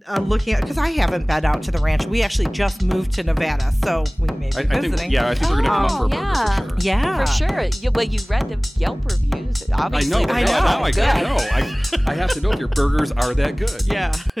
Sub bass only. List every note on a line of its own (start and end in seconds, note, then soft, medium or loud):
0.28 0.39 F#1 medium
0.51 0.62 F#1 medium
0.74 0.85 F#1 medium
0.97 1.08 F#1 medium
1.20 1.31 F#1 medium
1.42 1.53 F#1 medium
1.65 1.76 F#1 medium
1.77 1.88 F#1 medium
1.88 1.99 F#1 medium
2.11 2.22 F#1 medium
2.34 2.45 F#1 medium
2.57 2.68 F#1 medium
2.80 2.91 F#1 medium
3.03 3.14 F#1 medium
3.26 3.37 F#1 medium
3.49 3.59 F#1 medium
3.60 3.71 F#1 loud
3.71 3.83 F#1 medium
3.94 4.05 F#1 medium
4.17 4.28 F#1 medium
4.40 4.51 F#1 medium
4.63 4.74 F#1 medium
4.86 4.97 F#1 medium
5.09 5.20 F#1 medium
5.32 5.42 F#1 medium
5.43 5.54 F#1 loud
5.55 5.66 F#1 medium
5.78 5.89 F#1 medium
6.00 6.12 F#1 medium
6.23 6.34 F#1 medium
6.46 6.57 F#1 medium
6.69 6.80 F#1 medium
6.92 7.03 F#1 medium
7.15 7.26 F#1 medium
7.26 7.37 F#1 medium
7.38 7.49 F#1 medium
7.61 7.72 F#1 medium
7.84 7.95 F#1 medium
8.07 8.18 F#1 medium
8.29 8.40 F#1 medium
8.52 8.63 F#1 medium
8.75 8.86 F#1 medium
8.98 9.09 F#1 medium
9.09 9.20 F#1 loud
9.21 9.32 F#1 medium
9.44 9.55 F#1 medium
9.67 9.78 F#1 medium
9.90 10.01 F#1 medium
10.13 10.24 F#1 medium
10.36 10.47 F#1 medium
10.58 10.70 F#1 medium
10.81 10.92 F#1 medium
10.93 11.04 F#1 medium
11.04 11.15 F#1 medium
11.27 11.38 F#1 medium
11.50 11.61 F#1 medium
11.73 11.84 F#1 medium
11.96 12.07 F#1 medium
12.19 12.30 F#1 medium
12.42 12.53 F#1 medium
12.65 12.75 F#1 medium
12.76 12.87 F#1 medium
12.87 12.99 F#1 medium
13.10 13.21 F#1 medium
13.33 13.44 F#1 medium
13.56 13.67 F#1 medium
13.79 13.90 F#1 medium
14.02 14.13 F#1 medium
14.25 14.30 F#1 medium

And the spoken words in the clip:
uh looking at because I haven't been out to the ranch. We actually just moved to Nevada, so we may be I, visiting. I think, yeah, I think oh, we're going to come up for a yeah. burger for sure. Yeah, for sure. You, well, you read the Yelp reviews. Obviously, I know. I know. Now I got to know. I I have to know if your burgers are that good. Yeah,